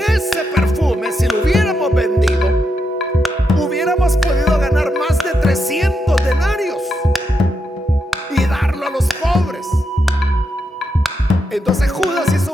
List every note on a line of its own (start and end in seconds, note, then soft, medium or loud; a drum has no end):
0.00 12.50 F#4 medium
0.00 12.50 B4 medium
0.00 12.50 E5 loud
0.00 1.13 G#5 medium
0.08 0.17 C#2 loud
0.33 finger snap medium
0.57 0.74 C#2 medium
0.57 low conga medium
0.57 low woodblock medium
0.81 0.91 C#2 medium
1.06 low woodblock medium
1.10 5.03 B5 medium
1.19 1.27 C#2 loud
1.30 finger snap medium
1.44 1.51 G#1 medium
1.54 1.64 E2 medium
1.54 low conga medium
1.93 2.00 C#2 medium
2.17 2.54 C#2 medium
2.28 finger snap medium
2.41 low woodblock medium
2.52 2.61 G#1 medium
3.01 low woodblock medium
3.15 3.22 C#2 loud
3.25 finger snap medium
3.39 3.46 G#1 loud
3.50 3.59 E2 medium
3.50 low conga medium
3.98 4.42 G#1 loud
4.23 finger snap medium
4.47 4.65 G#1 medium
4.47 low conga medium
4.47 low woodblock medium
4.72 4.81 C#2 loud
4.96 low woodblock medium
5.00 8.93 G#5 medium
5.10 5.17 C#2 loud
5.20 finger snap medium
5.34 5.41 G#1 medium
5.45 5.54 E2 medium
5.45 low conga medium
5.83 5.90 C#2 medium
6.07 6.44 C#2 medium
6.18 finger snap medium
6.32 low woodblock medium
6.42 6.52 G#1 medium
6.91 low woodblock medium
7.05 7.12 C#2 loud
7.15 finger snap medium
7.29 7.36 G#1 medium
7.40 7.49 E2 medium
7.40 low conga medium
7.89 7.98 C#2 loud
8.13 finger snap medium
8.37 8.55 C#2 medium
8.37 low conga medium
8.37 low woodblock medium
8.62 8.71 C#2 medium
8.86 low woodblock medium
8.91 12.50 B5 medium
9.00 9.07 C#2 loud
9.11 finger snap medium
9.24 9.32 G#1 medium
9.35 9.44 E2 medium
9.35 low conga medium
9.73 9.80 C#2 medium
9.98 10.34 C#2 medium
10.08 finger snap medium
10.22 low woodblock medium
10.33 10.42 G#1 medium
10.81 low woodblock medium
10.95 11.02 C#2 loud
11.06 finger snap medium
11.20 11.27 G#1 loud
11.30 11.39 E2 medium
11.30 low conga medium
11.55 swell medium
11.68 low conga medium
11.79 11.88 G#1 loud
12.03 finger snap medium
12.17 low woodblock medium
12.28 12.45 F#2 medium
12.28 low conga medium
12.28 low woodblock medium